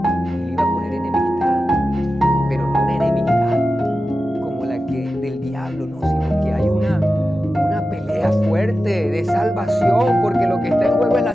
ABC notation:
X:1
M:3/4
L:1/16
Q:1/4=112
K:Fm
V:1 name="Felt piano"
a4 b4 a2 g2 | a4 b4 a2 =e2 | f2 =e2 f8- | f8 g2 e2 |
[K:Ab] c3 e4 f4 e | d8 f3 e | f2 g2 f3 e =d2 d2 |]
V:2 name="Felt piano" clef=bass
F,,2 C2 A,2 C2 F2 C2 | D,,2 F,2 D,2 F,2 A,2 F,2 | B,,2 D2 A,2 D2 F2 D2 | C,2 A2 C,2 =E2 _E,,2 G,2 |
[K:Ab] A,,2 E,2 C2 E6 | A,,2 F,2 A,2 F6 | B,,2 F,2 B,2 =D6 |]